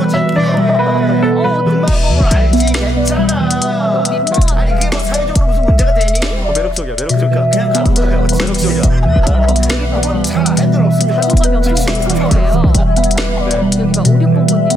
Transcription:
Already playing: B2 E3 G3 B3 B4
0.14 B2 E5
0.36 E3 D5
0.57 G3
0.79 B3 B4
1.01 B4
1.23 B3 A4 B4
1.44 G3 B4
1.66 E3
1.88 E1 B2 E5, closed hi-hat, crash
2.10 E2 E3
2.20 E1
2.31 B1 G3, closed hi-hat
2.53 B3, closed hi-hat
2.60 closed hi-hat
2.67 closed hi-hat
2.74 B4, finger snap, snare, closed hi-hat
2.96 B3 D5
3.08 closed hi-hat
3.18 G3
3.29 E2, closed hi-hat
3.40 E3
3.51 closed hi-hat
3.62 E5, closed hi-hat
4.05 closed hi-hat
4.27 closed hi-hat
4.34 E1, closed hi-hat
4.42 closed hi-hat
4.48 closed hi-hat
4.70 F5
4.81 closed hi-hat
4.92 E5, finger snap, snare, closed hi-hat
4.99 closed hi-hat
5.07 closed hi-hat
5.14 D5, closed hi-hat
5.35 E1 E5, closed hi-hat
5.57 D1
5.68 B1
5.79 E1, closed hi-hat
6.01 closed hi-hat
6.08 closed hi-hat
6.15 closed hi-hat
6.22 finger snap, snare, closed hi-hat
6.44 D5
6.55 closed hi-hat
6.76 closed hi-hat
6.98 closed hi-hat
7.09 B2 E5, closed hi-hat
7.31 E3
7.53 G3, closed hi-hat
7.75 B3, closed hi-hat
7.86 E1, closed hi-hat
7.96 B4, closed hi-hat
8.18 B3 B4
8.29 closed hi-hat
8.40 G3, finger snap, snare, closed hi-hat
8.47 closed hi-hat
8.54 closed hi-hat
8.62 B1 E3, open hi-hat
8.83 E1 B2 E5, closed hi-hat
9.05 E2 E3
9.16 E1
9.27 B1 G3, closed hi-hat
9.49 B3, closed hi-hat
9.56 closed hi-hat
9.63 closed hi-hat
9.70 B4, finger snap, snare, closed hi-hat
9.92 B3 D5
10.03 closed hi-hat
10.14 G3
10.24 E2, closed hi-hat
10.35 E3
10.46 closed hi-hat
10.57 B2 E5, closed hi-hat
10.79 E3
11.01 G3, closed hi-hat
11.22 B3, closed hi-hat
11.30 E1, closed hi-hat
11.37 closed hi-hat
11.44 B4, closed hi-hat
11.66 B3 F5
11.77 closed hi-hat
11.88 G3 E5, finger snap, snare, closed hi-hat
11.95 closed hi-hat
12.02 closed hi-hat
12.09 E3 D5, closed hi-hat
12.31 E1 B2 E5, closed hi-hat
12.53 D1 E3
12.64 B1
12.75 E1 G3, closed hi-hat
12.96 B3, closed hi-hat
13.04 closed hi-hat
13.11 closed hi-hat
13.18 B4, finger snap, snare, closed hi-hat
13.40 B3 D5
13.51 closed hi-hat
13.62 G3
13.72 closed hi-hat
13.83 E3
13.94 closed hi-hat
14.05 B2 E5, closed hi-hat
14.27 E3
14.48 G3, closed hi-hat
14.70 B3, closed hi-hat

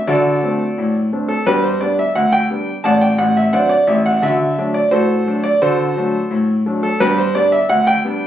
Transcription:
0.07 D3 F#4 A4 D5
0.43 A3 C4 D4
0.78 A2
1.13 A3 C4 D4
1.28 A4
1.46 G2 B3 D4 G4 B4
1.64 C5
1.81 G3 B3 D4 D5
1.99 E5
2.15 D2 F#5
2.33 G5
2.50 G3 B3 D4
2.84 A1 A2 D5 F#5 A5
3.02 G5
3.18 A1 A2 F#5
3.37 E5
3.52 F#3 C4 D4 C5 D5 F#5
3.69 D5
3.87 A1 A2 E5
4.06 F#5
4.22 D3 F#4 E5
4.58 F#3 A3 D4
4.74 D5
4.91 A2 F#4 A4 C5
5.27 F#3 A3 D4
5.44 D5
5.62 D3 F#4 A4 C5
5.96 F#3 A3 D4
6.31 A2
6.66 F#3 A3 D4
6.83 A4
7.00 G2 B3 D4 G4 B4
7.18 C5
7.35 G3 B3 D4 D5
7.52 E5
7.69 D2 F#5
7.87 G5
8.04 G3 B3 D4

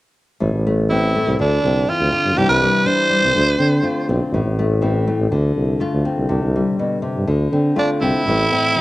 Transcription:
0.40 A1 A2
0.53 A1
0.67 A3
0.90 E3 C4 E4
1.15 A3
1.27 C2
1.39 D2 D3 D4
1.63 C2 C4
1.89 E3 F4
2.00 D2
2.12 D3
2.25 G2
2.36 C2 C3 E3 G3 D4 E4 G4
2.48 C2 B4
2.62 G3
2.85 E3 D4 C5
3.10 G3
3.23 C2
3.35 D2 D3
3.58 D3 C4
3.82 A3 F4
4.08 B1 C4
4.32 A1 A2
4.45 A1
4.59 A3
4.82 E3 C4
5.07 A3
5.19 A1
5.30 D2 D3
5.56 C2
5.80 A3 F4
5.93 D2
6.05 C4
6.18 C2
6.29 C2 C3
6.43 C2
6.56 G3
6.79 B2
7.02 C3
7.16 G2
7.27 D2 D3
7.52 D3 C4
7.76 A3 D4 F4
8.01 C2 C4 E4
8.25 A1 A2 E3 A3 C4
8.51 C4
8.75 G1 E3

